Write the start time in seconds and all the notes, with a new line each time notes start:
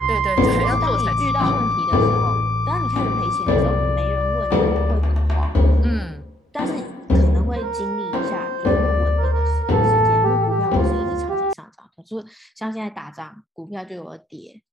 Already playing: C2 C6
0.37 A1, darbuka dum, frame drum
0.63 D6, darbuka ka
1.40 darbuka tek, frame drum
1.92 A1, darbuka dum, frame drum
2.45 darbuka ka
2.96 darbuka tek, frame drum
3.46 C2 D5, darbuka dum, frame drum
4.51 D2, darbuka tek, frame drum
4.64 darbuka ka
4.76 darbuka tek
4.90 darbuka ka
5.03 darbuka tek
5.16 darbuka ka
5.30 darbuka tek
5.43 darbuka ka
5.55 D2, frame drum, darbuka dum
5.82 darbuka ka
6.59 darbuka tek, frame drum
7.10 D2, frame drum, darbuka dum
7.56 C5
7.62 A#4, darbuka ka
8.13 C5, darbuka tek, frame drum
8.65 D2 D5, frame drum, darbuka dum
9.18 A#4
9.23 C5
9.33 A#4
9.63 A#4
9.69 A1 A4, frame drum, darbuka dum
10.24 G4
10.41 A4
10.49 G4
10.71 D2, frame drum, darbuka dum
10.76 F4
11.00 darbuka ka
11.29 G4